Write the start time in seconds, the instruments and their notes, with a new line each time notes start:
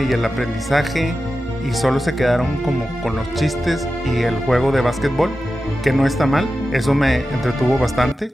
Already playing: sub bass D1, ambient pad F3, viola section F5, grand piano A#5 D6
0.09 sub bass A#1, double bass section A#1, analog synth bass A#2, ambient pad A#3 F4 A#4, cello section C#4, viola section A#4
0.32 double bass section A#1, analog synth bass A#3, viola section A#4
0.56 analog synth bass A#3
0.79 double bass section A#1, analog synth bass A#2, viola section A#4
1.02 double bass section A#1, analog synth bass A#2, cello section C4, viola section A#4
1.25 double bass section A#1, analog synth bass A#2, viola section A#4
1.48 double bass section A#1, analog synth bass A#2, cello section A#3, viola section A#4
1.71 double bass section A#1, analog synth bass A#2, viola section A#4, grand piano G5
1.95 cello section F3, analog synth bass A#3
2.19 double bass section A#1, analog synth bass A#2, viola section A#4
2.42 double bass section F1, sub bass F1, analog synth bass F2, ambient pad F3 C4 A4, cello section F4, viola section A4 F5, taiko
2.65 double bass section F1, analog synth bass F3, viola section A4
2.89 analog synth bass F3
3.12 double bass section F1, analog synth bass F2, cello section E4, viola section A4, taiko
3.35 double bass section F1, analog synth bass F2, cello section F4, viola section A4, grand piano D5
3.59 double bass section F1, analog synth bass F2, viola section A4
3.80 double bass section F1, analog synth bass F2, cello section F4, viola section A4
4.05 double bass section F1, analog synth bass F2, viola section A4
4.28 analog synth bass F3
4.51 double bass section F1, analog synth bass F2, viola section A4
4.73 double bass section A1, sub bass A1, analog synth bass A2, ambient pad A3 E4, cello section E4, viola section A4 C5
4.97 double bass section A1, analog synth bass A3, viola section A4
5.21 analog synth bass A3
5.44 double bass section A1, analog synth bass A2, viola section A4
5.67 double bass section A1, analog synth bass A2, cello section D4, viola section A4
5.91 double bass section A1, analog synth bass A2, viola section A4, grand piano A5
6.14 double bass section A1, analog synth bass A2, cello section C4, viola section A4
6.37 double bass section A1, analog synth bass A2, viola section A4
6.60 cello section G3, analog synth bass A3
6.83 double bass section A1, analog synth bass A2, viola section A4, grand piano C6
7.07 sub bass D1, analog synth bass D2, double bass section D2, cello section D4, ambient pad D4 F4 A4, viola section A4 F5, taiko
7.30 double bass section D2, analog synth bass D3, viola section A4
7.54 analog synth bass D3
7.77 double bass section D2, analog synth bass D2, viola section A4
8.00 analog synth bass D2, double bass section D2, cello section D4, viola section A4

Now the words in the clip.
y el aprendizaje y solo se quedaron como con los chistes y el juego de básquetbol, que no está mal, eso me entretuvo bastante,